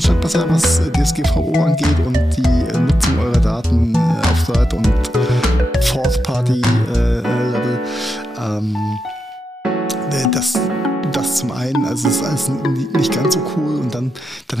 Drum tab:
HH |x-x-x-x-x-x-x-x-|x-x-x-x-x-x-x-x-|x-x-x-x-x-x-x-x-|----------------|
CP |----x-------x---|----x-------x---|----x-------x---|----------------|
SD |----o-------o---|----o-------o---|----o-------o---|----------------|
BD |o-----o-o-------|o--o--o-------o-|o-----o-o-------|----------------|

HH |----------------|----------------|
CP |----------------|----------------|
SD |----------------|----------------|
BD |----------------|----------------|